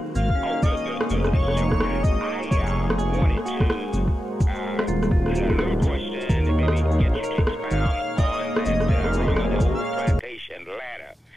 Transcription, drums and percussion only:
0.15 cabasa medium
0.15 shaker medium
0.30 kick medium
0.63 kick loud
0.63 cabasa medium
0.63 shaker medium
0.77 shaker soft
1.00 cross-stick loud
1.10 cabasa medium
1.10 shaker medium
1.24 cross-stick medium
1.24 shaker soft
1.33 kick loud
1.48 cross-stick medium
1.57 cabasa medium
1.57 shaker medium
1.72 kick medium
1.72 cross-stick medium
1.80 cross-stick loud
2.04 kick loud
2.04 cabasa medium
2.04 shaker medium
2.43 cabasa soft
2.51 kick loud
2.51 cabasa medium
2.51 shaker medium
2.66 shaker soft
2.90 cross-stick loud
2.99 cabasa medium
2.99 shaker medium
3.14 shaker soft
3.22 kick loud
3.37 cross-stick medium
3.46 cabasa medium
3.46 shaker medium
3.60 kick loud
3.60 cross-stick medium
3.70 cross-stick loud
3.94 cabasa medium
3.94 shaker medium
4.08 kick medium
4.40 kick loud
4.40 cabasa medium
4.40 shaker medium
4.55 shaker soft
4.79 cross-stick loud
4.88 cabasa medium
4.88 shaker medium
5.03 cross-stick medium
5.03 shaker soft
5.11 kick loud
5.26 cross-stick soft
5.35 cabasa medium
5.35 shaker medium
5.50 kick medium
5.50 cross-stick medium
5.59 cross-stick loud
5.82 kick loud
5.82 cabasa medium
5.82 shaker medium
6.21 cabasa soft
6.29 kick loud
6.29 cabasa medium
6.29 shaker medium
6.45 shaker soft
6.68 cross-stick loud
6.77 cabasa medium
6.77 shaker medium
6.92 shaker soft
7.00 kick loud
7.15 cross-stick medium
7.24 cabasa medium
7.24 shaker medium
7.38 kick loud
7.38 cross-stick medium
7.47 cross-stick loud
7.71 cabasa medium
7.71 shaker medium
7.86 kick medium
8.18 kick loud
8.18 cabasa medium
8.18 shaker medium
8.33 shaker soft
8.56 cross-stick loud
8.66 cabasa medium
8.66 shaker medium
8.81 cross-stick medium
8.81 shaker soft
8.89 kick loud
9.04 cross-stick medium
9.13 cabasa medium
9.13 shaker medium
9.27 kick medium
9.27 cross-stick medium
9.37 cross-stick loud
9.60 kick loud
9.60 cabasa medium
9.60 shaker medium
9.98 cabasa soft
10.07 kick loud
10.07 cabasa medium
10.07 shaker medium

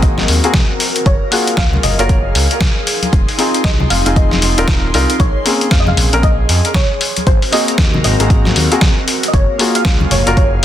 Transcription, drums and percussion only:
0.02 kick loud
0.02 closed hi-hat medium
0.18 snare soft
0.18 high conga loud
0.28 open hi-hat loud
0.44 closed hi-hat medium
0.54 kick loud
0.54 snare loud
0.54 closed hi-hat soft
0.54 low conga medium
0.80 open hi-hat loud
0.96 closed hi-hat medium
1.06 kick loud
1.06 closed hi-hat soft
1.32 open hi-hat loud
1.47 closed hi-hat medium
1.57 kick loud
1.57 snare loud
1.57 closed hi-hat soft
1.73 high conga medium
1.73 low conga medium
1.83 open hi-hat loud
1.83 low conga medium
1.99 closed hi-hat medium
2.09 kick loud
2.09 closed hi-hat medium
2.35 open hi-hat loud
2.51 closed hi-hat medium
2.60 kick loud
2.60 snare loud
2.60 closed hi-hat soft
2.60 low conga medium
2.87 open hi-hat loud
3.02 closed hi-hat medium
3.02 high conga medium
3.13 kick loud
3.13 closed hi-hat soft
3.29 open hi-hat medium
3.39 open hi-hat loud
3.54 closed hi-hat medium
3.64 kick loud
3.64 snare loud
3.64 closed hi-hat medium
3.80 high conga medium
3.80 low conga loud
3.90 open hi-hat loud
4.06 closed hi-hat medium
4.16 kick loud
4.16 closed hi-hat soft
4.31 snare soft
4.31 high conga loud
4.42 open hi-hat loud
4.58 closed hi-hat medium
4.68 kick loud
4.68 snare loud
4.68 closed hi-hat soft
4.68 low conga medium
4.94 open hi-hat loud
5.10 closed hi-hat medium
5.20 kick loud
5.20 closed hi-hat soft
5.46 open hi-hat loud
5.61 closed hi-hat medium
5.71 kick loud
5.71 snare loud
5.71 closed hi-hat soft
5.87 high conga medium
5.87 low conga medium
5.97 open hi-hat loud
5.97 low conga medium
6.13 closed hi-hat medium
6.23 kick loud
6.23 closed hi-hat soft
6.49 open hi-hat loud
6.65 closed hi-hat medium
6.74 kick loud
6.74 snare loud
6.74 closed hi-hat soft
6.74 low conga medium
7.01 open hi-hat loud
7.17 closed hi-hat medium
7.17 high conga medium
7.27 kick loud
7.27 closed hi-hat soft
7.42 open hi-hat medium
7.53 open hi-hat loud
7.68 closed hi-hat medium
7.78 kick loud
7.78 snare loud
7.78 closed hi-hat medium
7.94 high conga medium
7.94 low conga medium
8.04 open hi-hat medium
8.20 closed hi-hat medium
8.30 kick loud
8.30 closed hi-hat soft
8.45 snare soft
8.45 high conga medium
8.56 open hi-hat loud
8.72 closed hi-hat medium
8.81 kick loud
8.81 snare loud
8.81 closed hi-hat medium
8.81 low conga medium
9.08 open hi-hat loud
9.23 closed hi-hat medium
9.34 kick loud
9.34 closed hi-hat soft
9.59 open hi-hat loud
9.75 closed hi-hat medium
9.85 kick loud
9.85 snare loud
9.85 closed hi-hat medium
10.00 high conga medium
10.00 low conga medium
10.11 open hi-hat loud
10.11 low conga medium
10.27 closed hi-hat medium
10.37 kick loud
10.37 closed hi-hat medium

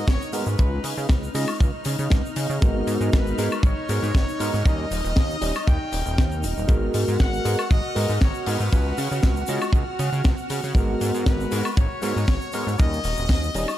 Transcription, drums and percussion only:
0.08 kick loud
0.08 snare loud
0.08 shaker medium
0.22 shaker medium
0.33 open hi-hat loud
0.33 shaker medium
0.46 shaker medium
0.58 kick loud
0.58 shaker medium
0.84 open hi-hat loud
0.84 shaker medium
0.97 shaker soft
1.09 kick loud
1.09 snare loud
1.09 shaker medium
1.23 shaker medium
1.35 open hi-hat loud
1.35 shaker medium
1.48 high woodblock medium
1.48 shaker soft
1.60 kick loud
1.60 shaker medium
1.85 open hi-hat loud
1.85 shaker medium
1.99 shaker medium
2.10 kick loud
2.10 snare loud
2.10 shaker medium
2.25 shaker soft
2.36 open hi-hat loud
2.36 shaker medium
2.50 shaker medium
2.62 kick loud
2.62 shaker medium
2.87 open hi-hat loud
2.87 shaker medium
3.01 shaker soft
3.13 kick loud
3.13 snare loud
3.13 shaker medium
3.27 shaker soft
3.38 open hi-hat loud
3.38 shaker medium
3.52 high woodblock medium
3.52 shaker soft
3.63 kick loud
3.63 shaker medium
3.89 open hi-hat loud
3.89 shaker medium
4.03 shaker medium
4.15 kick loud
4.15 snare loud
4.15 shaker medium
4.29 shaker soft
4.40 open hi-hat loud
4.40 shaker medium
4.54 shaker medium
4.66 kick loud
4.66 shaker medium
4.91 open hi-hat loud
4.91 shaker medium
5.05 shaker medium
5.16 kick loud
5.16 snare loud
5.16 shaker medium
5.30 shaker soft
5.42 open hi-hat loud
5.42 shaker medium
5.55 high woodblock medium
5.55 shaker soft
5.67 kick loud
5.67 shaker medium
5.93 open hi-hat loud
5.93 shaker medium
6.06 shaker medium
6.18 kick loud
6.18 snare loud
6.18 shaker medium
6.32 shaker soft
6.43 open hi-hat loud
6.43 shaker medium
6.57 shaker soft
6.68 kick loud
6.68 shaker medium
6.94 open hi-hat loud
6.94 shaker medium
7.08 shaker medium
7.19 kick loud
7.19 snare loud
7.19 shaker medium
7.34 shaker soft
7.45 open hi-hat loud
7.45 shaker medium
7.59 high woodblock medium
7.59 shaker soft
7.71 kick loud
7.71 shaker medium
7.96 open hi-hat loud
7.96 shaker medium
8.09 shaker medium
8.21 kick loud
8.21 snare loud
8.21 shaker medium
8.34 shaker soft
8.46 open hi-hat loud
8.46 shaker medium
8.60 shaker medium
8.72 kick loud
8.72 shaker medium
8.98 open hi-hat loud
8.98 shaker medium
9.12 shaker medium
9.23 kick loud
9.23 snare loud
9.23 shaker medium
9.36 shaker soft
9.47 open hi-hat loud
9.47 shaker medium
9.62 high woodblock medium
9.62 shaker medium
9.73 kick loud
9.73 shaker medium
9.99 open hi-hat loud
9.99 shaker medium
10.13 shaker medium
10.24 kick loud
10.24 snare loud
10.24 shaker medium
10.38 shaker medium
10.50 open hi-hat loud
10.50 shaker medium
10.64 shaker soft
10.75 kick loud
10.75 shaker medium
11.01 open hi-hat medium
11.01 shaker loud
11.14 shaker medium
11.26 kick loud
11.26 snare loud
11.26 shaker medium
11.40 shaker soft
11.52 open hi-hat loud
11.52 shaker medium
11.65 high woodblock medium
11.65 shaker medium
11.77 kick loud
11.77 shaker medium
12.02 open hi-hat loud
12.02 shaker medium
12.17 shaker medium
12.28 kick loud
12.28 snare loud
12.28 shaker medium
12.41 shaker soft
12.53 open hi-hat loud
12.53 shaker medium
12.68 shaker medium
12.79 kick loud
12.79 shaker medium
12.93 shaker medium
13.04 open hi-hat loud
13.04 shaker medium
13.17 shaker medium
13.29 kick loud
13.29 snare loud
13.29 shaker medium
13.43 shaker medium
13.54 open hi-hat loud
13.54 shaker medium
13.68 high woodblock medium
13.68 shaker medium

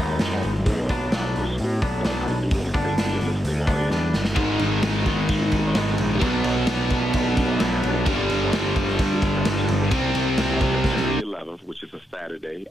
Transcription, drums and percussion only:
0.19 snare loud
0.19 open hi-hat medium
0.43 open hi-hat soft
0.66 kick medium
0.66 open hi-hat medium
0.89 kick medium
0.89 snare soft
0.89 open hi-hat medium
1.12 snare loud
1.12 open hi-hat medium
1.36 open hi-hat soft
1.58 open hi-hat medium
1.82 kick medium
1.82 open hi-hat soft
2.04 snare medium
2.04 open hi-hat medium
2.28 open hi-hat soft
2.51 kick loud
2.51 open hi-hat medium
2.74 kick medium
2.74 open hi-hat medium
2.98 snare loud
2.98 open hi-hat medium
3.21 open hi-hat soft
3.45 open hi-hat medium
3.67 kick medium
3.67 open hi-hat soft
3.91 snare medium
4.13 snare medium
4.25 snare medium
4.36 kick loud
4.36 ride medium
4.59 ride medium
4.83 snare loud
4.83 ride medium
5.06 kick medium
5.06 ride medium
5.29 kick medium
5.29 ride medium
5.52 kick medium
5.52 ride medium
5.75 snare loud
5.75 ride medium
5.98 ride medium
6.21 kick loud
6.21 ride medium
6.44 ride medium
6.67 snare loud
6.67 ride loud
6.90 kick medium
6.90 ride medium
7.13 kick medium
7.13 ride medium
7.37 kick medium
7.37 ride medium
7.60 snare loud
7.60 ride medium
7.83 ride medium
8.06 kick loud
8.06 ride medium
8.30 ride medium
8.53 snare loud
8.53 ride medium
8.76 kick medium
8.76 ride medium
8.88 snare soft
8.99 kick medium
8.99 ride medium
9.22 kick medium
9.22 ride medium
9.45 snare loud
9.45 ride medium
9.68 ride medium
9.91 kick loud
9.91 ride loud
10.15 ride medium
10.38 snare loud
10.38 ride loud
10.61 kick medium
10.61 ride medium
10.84 kick medium
10.84 snare medium
10.96 snare medium

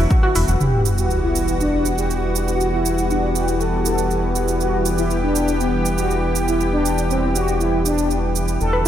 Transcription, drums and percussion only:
0.11 kick loud
0.11 shaker soft
0.35 open hi-hat loud
0.35 shaker medium
0.48 shaker soft
0.61 shaker soft
0.85 shaker medium
0.98 shaker soft
1.10 shaker soft
1.35 shaker medium
1.48 shaker soft
1.60 shaker soft
1.85 shaker medium
1.98 shaker soft
2.10 shaker soft
2.35 shaker medium
2.48 shaker soft
2.60 shaker soft
2.85 shaker medium
2.98 shaker soft
3.10 shaker soft
3.35 shaker medium
3.48 shaker soft
3.61 shaker soft
3.85 shaker medium
3.98 shaker soft
4.10 shaker soft
4.35 shaker medium
4.48 shaker soft
4.60 shaker soft
4.85 shaker medium
4.98 shaker soft
5.10 shaker soft
5.35 shaker medium
5.48 shaker soft
5.60 shaker soft
5.85 shaker medium
5.98 shaker soft
6.10 shaker soft
6.35 shaker medium
6.48 shaker soft
6.60 shaker soft
6.85 shaker medium
6.98 shaker soft
7.11 shaker soft
7.36 shaker medium
7.48 shaker soft
7.61 shaker soft
7.86 shaker medium
7.98 shaker soft
8.11 shaker soft
8.36 shaker medium
8.48 shaker soft
8.61 shaker soft

